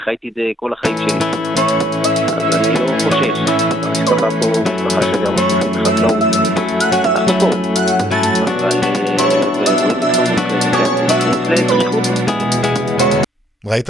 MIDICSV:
0, 0, Header, 1, 6, 480
1, 0, Start_track
1, 0, Key_signature, 3, "major"
1, 0, Tempo, 476190
1, 859, Time_signature, 4, 2, 24, 8
1, 13351, End_track
2, 0, Start_track
2, 0, Title_t, "Digital synth lead"
2, 0, Program_c, 0, 84
2, 1578, Note_on_c, 0, 73, 89
2, 1769, Note_off_c, 0, 73, 0
2, 2059, Note_on_c, 0, 76, 86
2, 2249, Note_off_c, 0, 76, 0
2, 2418, Note_on_c, 0, 76, 84
2, 2495, Note_off_c, 0, 76, 0
2, 2538, Note_on_c, 0, 76, 71
2, 2615, Note_off_c, 0, 76, 0
2, 3138, Note_on_c, 0, 73, 88
2, 3328, Note_off_c, 0, 73, 0
2, 3498, Note_on_c, 0, 76, 82
2, 3575, Note_off_c, 0, 76, 0
2, 3619, Note_on_c, 0, 76, 78
2, 3695, Note_off_c, 0, 76, 0
2, 4098, Note_on_c, 0, 71, 84
2, 4175, Note_off_c, 0, 71, 0
2, 4219, Note_on_c, 0, 71, 72
2, 4295, Note_off_c, 0, 71, 0
2, 5419, Note_on_c, 0, 73, 88
2, 5609, Note_off_c, 0, 73, 0
2, 5897, Note_on_c, 0, 76, 86
2, 6088, Note_off_c, 0, 76, 0
2, 6258, Note_on_c, 0, 76, 87
2, 6335, Note_off_c, 0, 76, 0
2, 6377, Note_on_c, 0, 76, 74
2, 6454, Note_off_c, 0, 76, 0
2, 6857, Note_on_c, 0, 78, 85
2, 6934, Note_off_c, 0, 78, 0
2, 6979, Note_on_c, 0, 78, 68
2, 7056, Note_off_c, 0, 78, 0
2, 7098, Note_on_c, 0, 76, 89
2, 7175, Note_off_c, 0, 76, 0
2, 7218, Note_on_c, 0, 76, 73
2, 7295, Note_off_c, 0, 76, 0
2, 7819, Note_on_c, 0, 78, 88
2, 8009, Note_off_c, 0, 78, 0
2, 8178, Note_on_c, 0, 81, 83
2, 8255, Note_off_c, 0, 81, 0
2, 8298, Note_on_c, 0, 81, 74
2, 8375, Note_off_c, 0, 81, 0
2, 9257, Note_on_c, 0, 73, 84
2, 9448, Note_off_c, 0, 73, 0
2, 9737, Note_on_c, 0, 76, 84
2, 9928, Note_off_c, 0, 76, 0
2, 10098, Note_on_c, 0, 76, 84
2, 10175, Note_off_c, 0, 76, 0
2, 10218, Note_on_c, 0, 76, 75
2, 10295, Note_off_c, 0, 76, 0
2, 10819, Note_on_c, 0, 73, 88
2, 11009, Note_off_c, 0, 73, 0
2, 11178, Note_on_c, 0, 76, 85
2, 11255, Note_off_c, 0, 76, 0
2, 11299, Note_on_c, 0, 76, 75
2, 11375, Note_off_c, 0, 76, 0
2, 11778, Note_on_c, 0, 71, 80
2, 11855, Note_off_c, 0, 71, 0
2, 11898, Note_on_c, 0, 71, 68
2, 11975, Note_off_c, 0, 71, 0
2, 13098, Note_on_c, 0, 73, 87
2, 13288, Note_off_c, 0, 73, 0
2, 13351, End_track
3, 0, Start_track
3, 0, Title_t, "Clean electric guitar"
3, 0, Program_c, 1, 27
3, 853, Note_on_c, 1, 52, 72
3, 855, Note_on_c, 1, 57, 65
3, 863, Note_on_c, 1, 61, 57
3, 865, Note_on_c, 1, 64, 78
3, 1187, Note_off_c, 1, 52, 0
3, 1189, Note_off_c, 1, 57, 0
3, 1191, Note_off_c, 1, 61, 0
3, 1193, Note_off_c, 1, 64, 0
3, 1212, Note_on_c, 1, 52, 89
3, 1214, Note_on_c, 1, 57, 80
3, 1222, Note_on_c, 1, 61, 72
3, 1224, Note_on_c, 1, 64, 102
3, 1546, Note_off_c, 1, 52, 0
3, 1548, Note_off_c, 1, 57, 0
3, 1550, Note_off_c, 1, 61, 0
3, 1552, Note_off_c, 1, 64, 0
3, 1566, Note_on_c, 1, 52, 84
3, 1574, Note_on_c, 1, 57, 75
3, 1582, Note_on_c, 1, 61, 75
3, 1590, Note_on_c, 1, 64, 93
3, 2743, Note_off_c, 1, 52, 0
3, 2747, Note_off_c, 1, 57, 0
3, 2752, Note_off_c, 1, 61, 0
3, 2755, Note_off_c, 1, 64, 0
3, 2772, Note_on_c, 1, 52, 79
3, 2776, Note_on_c, 1, 57, 71
3, 2778, Note_on_c, 1, 61, 71
3, 2788, Note_on_c, 1, 64, 70
3, 3106, Note_off_c, 1, 52, 0
3, 3109, Note_off_c, 1, 57, 0
3, 3111, Note_off_c, 1, 61, 0
3, 3113, Note_off_c, 1, 64, 0
3, 3133, Note_on_c, 1, 52, 89
3, 3135, Note_on_c, 1, 57, 82
3, 3143, Note_on_c, 1, 61, 75
3, 3145, Note_on_c, 1, 66, 100
3, 3467, Note_off_c, 1, 52, 0
3, 3469, Note_off_c, 1, 57, 0
3, 3471, Note_off_c, 1, 61, 0
3, 3473, Note_off_c, 1, 66, 0
3, 3486, Note_on_c, 1, 52, 90
3, 3494, Note_on_c, 1, 57, 80
3, 3502, Note_on_c, 1, 61, 79
3, 3510, Note_on_c, 1, 64, 102
3, 4664, Note_off_c, 1, 52, 0
3, 4667, Note_off_c, 1, 57, 0
3, 4672, Note_off_c, 1, 61, 0
3, 4676, Note_off_c, 1, 64, 0
3, 4692, Note_on_c, 1, 54, 72
3, 4697, Note_on_c, 1, 57, 67
3, 4700, Note_on_c, 1, 61, 66
3, 4707, Note_on_c, 1, 64, 66
3, 5027, Note_off_c, 1, 54, 0
3, 5029, Note_off_c, 1, 57, 0
3, 5031, Note_off_c, 1, 61, 0
3, 5033, Note_off_c, 1, 64, 0
3, 5051, Note_on_c, 1, 54, 99
3, 5059, Note_on_c, 1, 57, 69
3, 5060, Note_on_c, 1, 61, 83
3, 5068, Note_on_c, 1, 64, 90
3, 5387, Note_off_c, 1, 54, 0
3, 5389, Note_off_c, 1, 57, 0
3, 5391, Note_off_c, 1, 61, 0
3, 5393, Note_off_c, 1, 64, 0
3, 5406, Note_on_c, 1, 54, 87
3, 5414, Note_on_c, 1, 57, 74
3, 5423, Note_on_c, 1, 61, 74
3, 5431, Note_on_c, 1, 64, 90
3, 6584, Note_off_c, 1, 54, 0
3, 6588, Note_off_c, 1, 57, 0
3, 6592, Note_off_c, 1, 61, 0
3, 6596, Note_off_c, 1, 64, 0
3, 6613, Note_on_c, 1, 54, 75
3, 6618, Note_on_c, 1, 57, 71
3, 6620, Note_on_c, 1, 61, 75
3, 6630, Note_on_c, 1, 64, 80
3, 6947, Note_off_c, 1, 54, 0
3, 6949, Note_off_c, 1, 57, 0
3, 6951, Note_off_c, 1, 61, 0
3, 6953, Note_off_c, 1, 64, 0
3, 6971, Note_on_c, 1, 54, 82
3, 6980, Note_on_c, 1, 57, 68
3, 6980, Note_on_c, 1, 61, 81
3, 6987, Note_on_c, 1, 66, 85
3, 7307, Note_off_c, 1, 54, 0
3, 7309, Note_off_c, 1, 57, 0
3, 7311, Note_off_c, 1, 61, 0
3, 7313, Note_off_c, 1, 66, 0
3, 7325, Note_on_c, 1, 54, 90
3, 7334, Note_on_c, 1, 57, 79
3, 7342, Note_on_c, 1, 61, 82
3, 7350, Note_on_c, 1, 64, 96
3, 8148, Note_off_c, 1, 54, 0
3, 8152, Note_off_c, 1, 57, 0
3, 8156, Note_off_c, 1, 61, 0
3, 8160, Note_off_c, 1, 64, 0
3, 8172, Note_on_c, 1, 54, 87
3, 8180, Note_on_c, 1, 61, 75
3, 8182, Note_on_c, 1, 57, 70
3, 8186, Note_on_c, 1, 64, 86
3, 8507, Note_off_c, 1, 54, 0
3, 8509, Note_off_c, 1, 57, 0
3, 8511, Note_off_c, 1, 61, 0
3, 8513, Note_off_c, 1, 64, 0
3, 8531, Note_on_c, 1, 54, 71
3, 8539, Note_on_c, 1, 62, 69
3, 8540, Note_on_c, 1, 59, 55
3, 8549, Note_on_c, 1, 66, 66
3, 8867, Note_off_c, 1, 54, 0
3, 8868, Note_off_c, 1, 59, 0
3, 8871, Note_off_c, 1, 62, 0
3, 8873, Note_off_c, 1, 66, 0
3, 8892, Note_on_c, 1, 54, 93
3, 8894, Note_on_c, 1, 59, 85
3, 8903, Note_on_c, 1, 62, 75
3, 8904, Note_on_c, 1, 66, 104
3, 9226, Note_off_c, 1, 54, 0
3, 9229, Note_off_c, 1, 59, 0
3, 9231, Note_off_c, 1, 62, 0
3, 9232, Note_off_c, 1, 66, 0
3, 9246, Note_on_c, 1, 54, 85
3, 9254, Note_on_c, 1, 59, 76
3, 9262, Note_on_c, 1, 62, 77
3, 9270, Note_on_c, 1, 64, 91
3, 10423, Note_off_c, 1, 54, 0
3, 10428, Note_off_c, 1, 59, 0
3, 10432, Note_off_c, 1, 62, 0
3, 10435, Note_off_c, 1, 64, 0
3, 10453, Note_on_c, 1, 54, 75
3, 10455, Note_on_c, 1, 59, 73
3, 10464, Note_on_c, 1, 62, 64
3, 10465, Note_on_c, 1, 66, 89
3, 10787, Note_off_c, 1, 54, 0
3, 10789, Note_off_c, 1, 59, 0
3, 10791, Note_off_c, 1, 62, 0
3, 10793, Note_off_c, 1, 66, 0
3, 10812, Note_on_c, 1, 54, 88
3, 10814, Note_on_c, 1, 59, 80
3, 10823, Note_on_c, 1, 62, 72
3, 10824, Note_on_c, 1, 68, 101
3, 11146, Note_off_c, 1, 54, 0
3, 11148, Note_off_c, 1, 59, 0
3, 11150, Note_off_c, 1, 62, 0
3, 11152, Note_off_c, 1, 68, 0
3, 11165, Note_on_c, 1, 54, 93
3, 11174, Note_on_c, 1, 59, 84
3, 11181, Note_on_c, 1, 62, 80
3, 11190, Note_on_c, 1, 66, 100
3, 12343, Note_off_c, 1, 54, 0
3, 12347, Note_off_c, 1, 59, 0
3, 12351, Note_off_c, 1, 62, 0
3, 12355, Note_off_c, 1, 66, 0
3, 12370, Note_on_c, 1, 56, 69
3, 12380, Note_on_c, 1, 59, 60
3, 12380, Note_on_c, 1, 64, 66
3, 12384, Note_on_c, 1, 68, 82
3, 12706, Note_off_c, 1, 56, 0
3, 12708, Note_off_c, 1, 59, 0
3, 12710, Note_off_c, 1, 64, 0
3, 12713, Note_off_c, 1, 68, 0
3, 12732, Note_on_c, 1, 56, 94
3, 12736, Note_on_c, 1, 59, 89
3, 12739, Note_on_c, 1, 64, 89
3, 12747, Note_on_c, 1, 68, 91
3, 13066, Note_off_c, 1, 56, 0
3, 13069, Note_off_c, 1, 59, 0
3, 13071, Note_off_c, 1, 64, 0
3, 13073, Note_off_c, 1, 68, 0
3, 13086, Note_on_c, 1, 56, 88
3, 13094, Note_on_c, 1, 59, 78
3, 13102, Note_on_c, 1, 64, 80
3, 13111, Note_on_c, 1, 66, 96
3, 13351, Note_off_c, 1, 56, 0
3, 13351, Note_off_c, 1, 59, 0
3, 13351, Note_off_c, 1, 64, 0
3, 13351, Note_off_c, 1, 66, 0
3, 13351, End_track
4, 0, Start_track
4, 0, Title_t, "String section"
4, 0, Program_c, 2, 48
4, 858, Note_on_c, 2, 52, 64
4, 859, Note_on_c, 2, 45, 69
4, 859, Note_on_c, 2, 61, 75
4, 4660, Note_off_c, 2, 45, 0
4, 4660, Note_off_c, 2, 52, 0
4, 4660, Note_off_c, 2, 61, 0
4, 4697, Note_on_c, 2, 52, 65
4, 4698, Note_on_c, 2, 42, 71
4, 4698, Note_on_c, 2, 57, 78
4, 6599, Note_off_c, 2, 52, 0
4, 6619, Note_on_c, 2, 54, 66
4, 8500, Note_off_c, 2, 42, 0
4, 8500, Note_off_c, 2, 57, 0
4, 8519, Note_off_c, 2, 54, 0
4, 8539, Note_on_c, 2, 47, 69
4, 8539, Note_on_c, 2, 54, 66
4, 8539, Note_on_c, 2, 62, 78
4, 10439, Note_off_c, 2, 54, 0
4, 10458, Note_on_c, 2, 56, 67
4, 12340, Note_off_c, 2, 62, 0
4, 12359, Note_off_c, 2, 56, 0
4, 12378, Note_on_c, 2, 40, 71
4, 12378, Note_on_c, 2, 56, 80
4, 13351, Note_off_c, 2, 40, 0
4, 13351, Note_off_c, 2, 47, 0
4, 13351, Note_off_c, 2, 56, 0
4, 13351, End_track
5, 0, Start_track
5, 0, Title_t, "Riser"
5, 0, Program_c, 3, 103
5, 12378, Note_on_c, 3, 60, 71
5, 13351, Note_off_c, 3, 60, 0
5, 13351, End_track
6, 0, Start_track
6, 0, Title_t, "Drums"
6, 858, Note_on_c, 9, 36, 108
6, 859, Note_on_c, 9, 42, 49
6, 959, Note_off_c, 9, 36, 0
6, 959, Note_off_c, 9, 42, 0
6, 979, Note_on_c, 9, 42, 24
6, 1079, Note_off_c, 9, 42, 0
6, 1098, Note_on_c, 9, 42, 90
6, 1199, Note_off_c, 9, 42, 0
6, 1218, Note_on_c, 9, 42, 51
6, 1319, Note_off_c, 9, 42, 0
6, 1338, Note_on_c, 9, 36, 117
6, 1338, Note_on_c, 9, 42, 48
6, 1439, Note_off_c, 9, 36, 0
6, 1439, Note_off_c, 9, 42, 0
6, 1458, Note_on_c, 9, 42, 25
6, 1559, Note_off_c, 9, 42, 0
6, 1578, Note_on_c, 9, 42, 85
6, 1679, Note_off_c, 9, 42, 0
6, 1698, Note_on_c, 9, 42, 49
6, 1799, Note_off_c, 9, 42, 0
6, 1818, Note_on_c, 9, 36, 110
6, 1818, Note_on_c, 9, 42, 52
6, 1919, Note_off_c, 9, 36, 0
6, 1919, Note_off_c, 9, 42, 0
6, 1939, Note_on_c, 9, 42, 26
6, 2039, Note_off_c, 9, 42, 0
6, 2058, Note_on_c, 9, 42, 93
6, 2159, Note_off_c, 9, 42, 0
6, 2179, Note_on_c, 9, 42, 52
6, 2279, Note_off_c, 9, 42, 0
6, 2298, Note_on_c, 9, 36, 110
6, 2298, Note_on_c, 9, 42, 53
6, 2399, Note_off_c, 9, 36, 0
6, 2399, Note_off_c, 9, 42, 0
6, 2419, Note_on_c, 9, 42, 25
6, 2519, Note_off_c, 9, 42, 0
6, 2538, Note_on_c, 9, 42, 89
6, 2639, Note_off_c, 9, 42, 0
6, 2659, Note_on_c, 9, 42, 48
6, 2759, Note_off_c, 9, 42, 0
6, 2778, Note_on_c, 9, 36, 116
6, 2779, Note_on_c, 9, 42, 48
6, 2879, Note_off_c, 9, 36, 0
6, 2879, Note_off_c, 9, 42, 0
6, 2899, Note_on_c, 9, 42, 24
6, 3000, Note_off_c, 9, 42, 0
6, 3019, Note_on_c, 9, 42, 89
6, 3120, Note_off_c, 9, 42, 0
6, 3139, Note_on_c, 9, 42, 48
6, 3240, Note_off_c, 9, 42, 0
6, 3258, Note_on_c, 9, 36, 121
6, 3259, Note_on_c, 9, 42, 48
6, 3359, Note_off_c, 9, 36, 0
6, 3360, Note_off_c, 9, 42, 0
6, 3379, Note_on_c, 9, 42, 24
6, 3480, Note_off_c, 9, 42, 0
6, 3499, Note_on_c, 9, 42, 84
6, 3599, Note_off_c, 9, 42, 0
6, 3619, Note_on_c, 9, 42, 49
6, 3720, Note_off_c, 9, 42, 0
6, 3738, Note_on_c, 9, 36, 112
6, 3738, Note_on_c, 9, 42, 49
6, 3839, Note_off_c, 9, 36, 0
6, 3839, Note_off_c, 9, 42, 0
6, 3859, Note_on_c, 9, 42, 24
6, 3959, Note_off_c, 9, 42, 0
6, 3978, Note_on_c, 9, 42, 87
6, 4079, Note_off_c, 9, 42, 0
6, 4098, Note_on_c, 9, 42, 49
6, 4199, Note_off_c, 9, 42, 0
6, 4218, Note_on_c, 9, 36, 114
6, 4218, Note_on_c, 9, 42, 50
6, 4319, Note_off_c, 9, 36, 0
6, 4319, Note_off_c, 9, 42, 0
6, 4338, Note_on_c, 9, 42, 25
6, 4439, Note_off_c, 9, 42, 0
6, 4458, Note_on_c, 9, 42, 86
6, 4559, Note_off_c, 9, 42, 0
6, 4579, Note_on_c, 9, 42, 47
6, 4679, Note_off_c, 9, 42, 0
6, 4698, Note_on_c, 9, 36, 115
6, 4699, Note_on_c, 9, 42, 46
6, 4799, Note_off_c, 9, 36, 0
6, 4800, Note_off_c, 9, 42, 0
6, 4819, Note_on_c, 9, 42, 23
6, 4920, Note_off_c, 9, 42, 0
6, 4938, Note_on_c, 9, 42, 88
6, 5039, Note_off_c, 9, 42, 0
6, 5059, Note_on_c, 9, 42, 47
6, 5160, Note_off_c, 9, 42, 0
6, 5178, Note_on_c, 9, 36, 123
6, 5179, Note_on_c, 9, 42, 46
6, 5279, Note_off_c, 9, 36, 0
6, 5279, Note_off_c, 9, 42, 0
6, 5299, Note_on_c, 9, 42, 24
6, 5399, Note_off_c, 9, 42, 0
6, 5419, Note_on_c, 9, 42, 79
6, 5519, Note_off_c, 9, 42, 0
6, 5539, Note_on_c, 9, 42, 48
6, 5640, Note_off_c, 9, 42, 0
6, 5658, Note_on_c, 9, 36, 115
6, 5659, Note_on_c, 9, 42, 50
6, 5759, Note_off_c, 9, 36, 0
6, 5760, Note_off_c, 9, 42, 0
6, 5779, Note_on_c, 9, 42, 23
6, 5879, Note_off_c, 9, 42, 0
6, 5898, Note_on_c, 9, 42, 86
6, 5999, Note_off_c, 9, 42, 0
6, 6019, Note_on_c, 9, 42, 48
6, 6119, Note_off_c, 9, 42, 0
6, 6139, Note_on_c, 9, 36, 116
6, 6139, Note_on_c, 9, 42, 47
6, 6239, Note_off_c, 9, 36, 0
6, 6239, Note_off_c, 9, 42, 0
6, 6259, Note_on_c, 9, 42, 23
6, 6360, Note_off_c, 9, 42, 0
6, 6379, Note_on_c, 9, 42, 82
6, 6480, Note_off_c, 9, 42, 0
6, 6499, Note_on_c, 9, 42, 46
6, 6600, Note_off_c, 9, 42, 0
6, 6619, Note_on_c, 9, 36, 116
6, 6619, Note_on_c, 9, 42, 48
6, 6719, Note_off_c, 9, 36, 0
6, 6719, Note_off_c, 9, 42, 0
6, 6739, Note_on_c, 9, 42, 23
6, 6839, Note_off_c, 9, 42, 0
6, 6859, Note_on_c, 9, 42, 84
6, 6960, Note_off_c, 9, 42, 0
6, 6979, Note_on_c, 9, 42, 43
6, 7079, Note_off_c, 9, 42, 0
6, 7098, Note_on_c, 9, 42, 44
6, 7099, Note_on_c, 9, 36, 123
6, 7199, Note_off_c, 9, 36, 0
6, 7199, Note_off_c, 9, 42, 0
6, 7219, Note_on_c, 9, 42, 23
6, 7319, Note_off_c, 9, 42, 0
6, 7338, Note_on_c, 9, 42, 79
6, 7439, Note_off_c, 9, 42, 0
6, 7459, Note_on_c, 9, 42, 47
6, 7560, Note_off_c, 9, 42, 0
6, 7579, Note_on_c, 9, 36, 115
6, 7579, Note_on_c, 9, 42, 47
6, 7679, Note_off_c, 9, 36, 0
6, 7680, Note_off_c, 9, 42, 0
6, 7699, Note_on_c, 9, 42, 23
6, 7800, Note_off_c, 9, 42, 0
6, 7819, Note_on_c, 9, 42, 85
6, 7920, Note_off_c, 9, 42, 0
6, 7939, Note_on_c, 9, 42, 45
6, 8040, Note_off_c, 9, 42, 0
6, 8058, Note_on_c, 9, 36, 115
6, 8059, Note_on_c, 9, 42, 47
6, 8159, Note_off_c, 9, 36, 0
6, 8160, Note_off_c, 9, 42, 0
6, 8179, Note_on_c, 9, 42, 23
6, 8280, Note_off_c, 9, 42, 0
6, 8299, Note_on_c, 9, 42, 81
6, 8400, Note_off_c, 9, 42, 0
6, 8419, Note_on_c, 9, 42, 44
6, 8520, Note_off_c, 9, 42, 0
6, 8539, Note_on_c, 9, 36, 111
6, 8539, Note_on_c, 9, 42, 47
6, 8639, Note_off_c, 9, 36, 0
6, 8640, Note_off_c, 9, 42, 0
6, 8659, Note_on_c, 9, 42, 22
6, 8760, Note_off_c, 9, 42, 0
6, 8779, Note_on_c, 9, 42, 85
6, 8880, Note_off_c, 9, 42, 0
6, 8898, Note_on_c, 9, 42, 46
6, 8999, Note_off_c, 9, 42, 0
6, 9018, Note_on_c, 9, 36, 115
6, 9019, Note_on_c, 9, 42, 46
6, 9119, Note_off_c, 9, 36, 0
6, 9120, Note_off_c, 9, 42, 0
6, 9139, Note_on_c, 9, 42, 25
6, 9240, Note_off_c, 9, 42, 0
6, 9259, Note_on_c, 9, 42, 82
6, 9359, Note_off_c, 9, 42, 0
6, 9379, Note_on_c, 9, 42, 46
6, 9480, Note_off_c, 9, 42, 0
6, 9498, Note_on_c, 9, 36, 111
6, 9499, Note_on_c, 9, 42, 47
6, 9599, Note_off_c, 9, 36, 0
6, 9600, Note_off_c, 9, 42, 0
6, 9619, Note_on_c, 9, 42, 24
6, 9720, Note_off_c, 9, 42, 0
6, 9739, Note_on_c, 9, 42, 82
6, 9839, Note_off_c, 9, 42, 0
6, 9858, Note_on_c, 9, 42, 47
6, 9959, Note_off_c, 9, 42, 0
6, 9978, Note_on_c, 9, 36, 115
6, 9978, Note_on_c, 9, 42, 48
6, 10079, Note_off_c, 9, 36, 0
6, 10079, Note_off_c, 9, 42, 0
6, 10098, Note_on_c, 9, 42, 23
6, 10199, Note_off_c, 9, 42, 0
6, 10218, Note_on_c, 9, 42, 87
6, 10319, Note_off_c, 9, 42, 0
6, 10338, Note_on_c, 9, 42, 47
6, 10439, Note_off_c, 9, 42, 0
6, 10458, Note_on_c, 9, 36, 113
6, 10458, Note_on_c, 9, 42, 50
6, 10559, Note_off_c, 9, 36, 0
6, 10559, Note_off_c, 9, 42, 0
6, 10579, Note_on_c, 9, 42, 24
6, 10679, Note_off_c, 9, 42, 0
6, 10698, Note_on_c, 9, 42, 86
6, 10799, Note_off_c, 9, 42, 0
6, 10818, Note_on_c, 9, 42, 46
6, 10919, Note_off_c, 9, 42, 0
6, 10938, Note_on_c, 9, 36, 112
6, 10938, Note_on_c, 9, 42, 46
6, 11039, Note_off_c, 9, 36, 0
6, 11039, Note_off_c, 9, 42, 0
6, 11059, Note_on_c, 9, 42, 25
6, 11160, Note_off_c, 9, 42, 0
6, 11179, Note_on_c, 9, 42, 82
6, 11279, Note_off_c, 9, 42, 0
6, 11298, Note_on_c, 9, 42, 48
6, 11399, Note_off_c, 9, 42, 0
6, 11418, Note_on_c, 9, 36, 111
6, 11418, Note_on_c, 9, 42, 50
6, 11519, Note_off_c, 9, 36, 0
6, 11519, Note_off_c, 9, 42, 0
6, 11538, Note_on_c, 9, 42, 25
6, 11639, Note_off_c, 9, 42, 0
6, 11658, Note_on_c, 9, 42, 90
6, 11759, Note_off_c, 9, 42, 0
6, 11778, Note_on_c, 9, 42, 51
6, 11879, Note_off_c, 9, 42, 0
6, 11898, Note_on_c, 9, 36, 108
6, 11898, Note_on_c, 9, 42, 51
6, 11999, Note_off_c, 9, 36, 0
6, 11999, Note_off_c, 9, 42, 0
6, 12018, Note_on_c, 9, 42, 24
6, 12119, Note_off_c, 9, 42, 0
6, 12138, Note_on_c, 9, 42, 85
6, 12239, Note_off_c, 9, 42, 0
6, 12258, Note_on_c, 9, 42, 47
6, 12358, Note_off_c, 9, 42, 0
6, 12378, Note_on_c, 9, 36, 106
6, 12378, Note_on_c, 9, 42, 52
6, 12479, Note_off_c, 9, 36, 0
6, 12479, Note_off_c, 9, 42, 0
6, 12498, Note_on_c, 9, 42, 25
6, 12599, Note_off_c, 9, 42, 0
6, 12618, Note_on_c, 9, 42, 90
6, 12719, Note_off_c, 9, 42, 0
6, 12738, Note_on_c, 9, 42, 50
6, 12839, Note_off_c, 9, 42, 0
6, 12858, Note_on_c, 9, 36, 109
6, 12858, Note_on_c, 9, 42, 47
6, 12959, Note_off_c, 9, 36, 0
6, 12959, Note_off_c, 9, 42, 0
6, 12979, Note_on_c, 9, 42, 25
6, 13079, Note_off_c, 9, 42, 0
6, 13098, Note_on_c, 9, 42, 87
6, 13199, Note_off_c, 9, 42, 0
6, 13219, Note_on_c, 9, 42, 49
6, 13319, Note_off_c, 9, 42, 0
6, 13351, End_track
0, 0, End_of_file